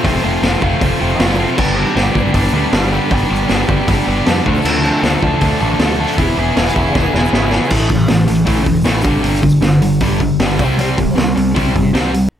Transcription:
<<
  \new Staff \with { instrumentName = "Distorted electric guitar" } { \time 4/4 \key e \phrygian \tempo 4 = 156 <f a c' f'>8 <f a c' f'>8 <f a c' f'>8 <f a c' f'>8 <f a c' f'>8 <f a c' f'>8 <f a c' f'>8 <f a c' f'>8 | <g b d' g'>8 <g b d' g'>8 <g b d' g'>8 <g b d' g'>8 <g b d' g'>8 <g b d' g'>8 <g b d' g'>8 <g b d' g'>8 | <g b d' g'>8 <g b d' g'>8 <g b d' g'>8 <g b d' g'>8 <g b d' g'>8 <g b d' g'>8 <g b d' g'>8 <d f a d' a'>8 | <d f a d' a'>8 <d f a d' a'>8 <d f a d' a'>8 <d f a d' a'>8 <d f a d' a'>8 <d f a d' a'>8 <d f a d' a'>8 <d f a d' a'>8 |
<e b e' gis'>8 <e b e' gis'>8 <e b e' gis'>8 <e b e' gis'>8 <e b e' gis'>8 <e b e' gis'>8 <e b e' gis'>8 <e b e' gis'>8 | \key a \minor <a, e a>8 <a, e>8 <a, e>8 <a, e>8 <a, e a>8 <a, e>8 <a, e a>8 <g, d g>8 | <g, d g>8 <g, d>8 <g, d>8 <g, d>8 <g, d g>8 <g, d>8 <g, d g>8 <c g c'>8 | <c g c'>8 <c g>8 <c g>8 <c g>8 <c g c'>8 <c g>8 <c g c'>8 <c g>8 | }
  \new Staff \with { instrumentName = "Picked electric bass" } { \clef bass \time 4/4 \key e \phrygian f,,8 f,,8 f,,8 f,,8 f,,8 f,,8 fis,,4 | g,,4 g,,8 g,,8 g,,8 d,8 g,,4 | g,,8 g,,8 g,,8 g,,8 g,,8 g,,8 f,8 d,8 | d,4 d,8 d,8 d,8 a,,8 d,4 |
e,,8 e,,8 e,,8 e,,8 e,,8 e,,8 gis,,4 | \key a \minor a,,8 a,,8 a,,8 a,,8 a,,8 e,,8 a,,8 g,,8 | g,,4 g,,4 g,,4 g,,8 c,8 | c,8 c,8 c,8 c,8 c,8 g,,8 c,4 | }
  \new DrumStaff \with { instrumentName = "Drums" } \drummode { \time 4/4 <hho bd>4 <hho sn>8 bd8 <hho bd>4 <hho sn>4 | <cymc bd>4 <hho sn>8 bd8 <hho bd>4 <hho sn>4 | <hho bd>4 <hho sn>8 bd8 <hho bd>4 <hho sn>8 bd8 | cymc4 <hho sn>8 bd8 <hho bd>4 <hho sn>4 |
<hho bd>4 <hho sn>8 bd8 <bd sn>8 sn8 sn8 sn8 | <cymc bd>8 <hho bd>8 <hho sn>8 hho8 <hho bd>8 <hho bd>8 <hho sn>8 <hho bd>8 | hho8 <hho bd>8 <hho sn>8 hho8 <hho bd>8 <hho bd>8 <hho sn>8 <hho bd>8 | hho8 <hho bd>8 <hho sn>8 hho8 <hho bd>8 <hho bd>8 <hho sn>8 hho8 | }
>>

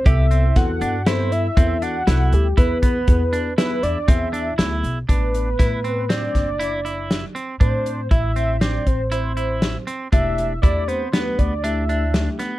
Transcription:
<<
  \new Staff \with { instrumentName = "Analog synth lead" } { \time 5/4 \key a \dorian \tempo 4 = 119 e''4 fis''4 c''8 e''4 fis''4 g'8 | b'8 b'4. b'8 d''8 e''4. r8 | b'2 d''2~ d''8 r8 | c''4 e''4 d''8 c''8 c''4. r8 |
e''4 d''8 c''8 b'8 d''8 e''4. r8 | }
  \new Staff \with { instrumentName = "Tine electric piano" } { \time 5/4 \key a \dorian <b e' a'>4 <b e' a'>4 <b e' a'>4 <b e' a'>4 <b e' a'>4 | <b e' gis'>4 <b e' gis'>4 <b e' gis'>4 <b e' gis'>4 <b e' gis'>4 | r1 r4 | r1 r4 |
<a d' g'>4 <a d' g'>4 <a d' g'>4 <a d' g'>4 <a d' g'>4 | }
  \new Staff \with { instrumentName = "Clean electric guitar" } { \time 5/4 \key a \dorian g'8 c'4 d'8 e'4 c'8 d'8 e'4 | e'8 b4 d'8 e'4 c'8 d'8 e'4 | d'4 e'8 c'8 c'4 e'8 e'4 c'8 | d'4 e'8 c'8 c'4 e'8 e'4 c'8 |
d'4 e'8 b8 b4 d'8 d'4 b8 | }
  \new Staff \with { instrumentName = "Upright bass" } { \clef bass \time 5/4 \key a \dorian c,4 e,8 g,4. e,4 c,8 d,8 | e,4 e,4. e,16 r16 e,4 d,8 b,,8 | a,,4 a,4. fis,,2 r8 | a,4 a,,4. a,,2 r8 |
e,,4 e,4. d,2 r8 | }
  \new DrumStaff \with { instrumentName = "Drums" } \drummode { \time 5/4 <hh bd>8 hh8 <hh bd sn>8 hh8 <hh sn>8 hh8 <hh bd>8 hh8 <hh sn>8 hh8 | <hh bd>8 <hh bd>8 <hh bd>8 hh8 <hh sn>8 hh8 <hh bd>8 hh8 <hh sn>8 hh8 | <hh bd>8 hh8 <hh bd sn>8 hh8 <hh sn>8 <hh bd sn>8 hh8 hh8 <hh sn>8 hh8 | <hh bd>8 hh8 <hh bd>8 hh8 <hh sn>8 <hh bd>8 hh8 hh8 <hh sn>8 hh8 |
<hh bd>8 hh8 <hh bd>8 hh8 <hh sn>8 <hh bd>8 hh8 hh8 <hh sn>8 <hh sn>8 | }
>>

